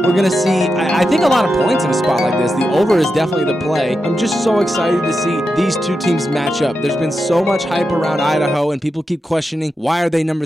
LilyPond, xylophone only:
\new Staff \with { instrumentName = "Xylophone" } { \time 3/4 \key aes \mixolydian \tempo 4 = 105 r8 ees''16 ges''16 r8 f''16 r16 f''16 c'''16 r8 | r8 ees''16 ges''16 r8 f''16 r16 f''16 c'''16 r8 | r8 ees''16 r8. f''16 r16 f''16 c'''16 r8 | r8 ees''16 r8. f''16 r16 f''16 c'''16 r8 |
r8 ees''16 r8. f''16 r16 f''16 r8. | }